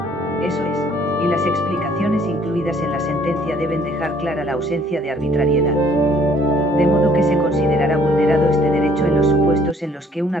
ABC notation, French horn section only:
X:1
M:3/4
L:1/16
Q:1/4=75
K:Dm
V:1 name="French horn section"
D4 _E2 F2 G4 | F4 F4 G4 | A3 c d2 e d c4 | B8 G4 |]